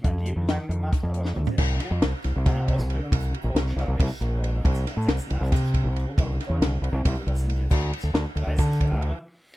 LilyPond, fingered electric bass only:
\new Staff \with { instrumentName = "Fingered electric bass" } { \clef bass \time 7/8 \key c \mixolydian \tempo 4 = 137 f,8. f,8 r16 f,8 r16 f,8. d,16 r16 | c,8 r16 f,16 c,16 r16 c,16 c,16 c8. c,8 r16 | c,8 r16 bes,,16 c,8 c,16 c,16 c,16 r16 bes,,4 | c,8 r16 a,16 c,16 r16 c,16 c,16 c8. c,8 r16 |
c,8 r16 e,16 c,8 c,16 c,16 c,16 r16 c,4 | d,8 r16 d,16 d,16 r16 d,16 d,16 d8. d,8 r16 | }